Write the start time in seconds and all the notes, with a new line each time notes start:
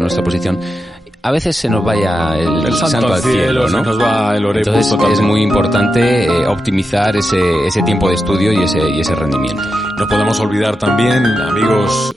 Already playing: C#5
0.10 F3 C4 F4 C5
1.68 F2 G#3 F4 G#4 F5 G#5
1.95 C5 C6
2.20 C#5 C#6
2.45 G2 A#3 D#4 G4 D#5 A#5 D#6
2.71 D#5 D#6
2.97 C#5 C#6
3.23 G#2 D#5 C6 D#6
3.48 F6
3.62 D#6
3.74 F6
3.86 D#6
4.00 G#3 C4 D#4 G#5 D#6 G#6
4.74 C#3 G#3 C#4 F4 G#4 F5 G#5
4.99 C5 C6
5.23 C#5 C#6
5.50 A#2 G3 C#4 G4 D#5 D#6
5.75 F5 F6
6.02 G5 G6
6.28 C3 E5 C6 E6
7.03 G3 C4 G4 F6
7.17 C#6
7.29 E6
7.42 C#6
7.54 C6
7.68 A#5
7.79 F2 G#3 C4 F4 G#4 F5 G#5
8.04 C5 C6
8.29 C#5 C#6
8.55 G2 A#3 D#4 D#5 A#5 D#6
8.81 D#5 D#6
9.06 C#5 C#6
9.32 G#2 D#5 C6 D#6
9.58 F6
9.72 D#6
9.85 F6
9.97 D#6
10.11 G#3 C4 D#4 G#5 D#6 G#6
10.86 C#3 G#3 C#4 F4 F5 C#6 F6
11.11 G#6
11.25 G6
11.36 F6
11.49 D#6
11.62 C3 A#3 C4 G4 E5 C6 E6
11.87 C5 C6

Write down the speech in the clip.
nuestra oposición, a veces se nos vaya el, santo, al cielo, ¿no? Se nos va el Entonces es muy importante eh, optimizar ese, ese tiempo de estudio y ese, y ese rendimiento. No podemos olvidar también, amigos